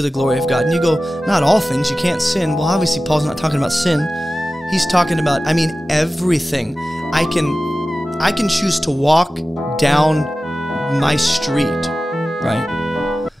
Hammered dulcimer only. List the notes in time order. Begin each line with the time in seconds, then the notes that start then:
0.15 E3 G#3 B3
2.44 E3 G#3 B3
4.73 A3 D4 F4
7.01 A3 D4 F4
9.56 G#3 B3 E4
10.13 G#3 B3 E4
10.69 G#3 B3 E4
11.27 B3 E4
11.40 G#3 B3 E4
11.82 G#3 B3 E4
12.40 G#3 B3 E4
12.95 G#3 B3 D4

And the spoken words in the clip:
the glory of God. And you go not all things you can't sin. Well obviously Paul's not talking about sin. He's talking about I mean everything. I can I can choose to walk down my street right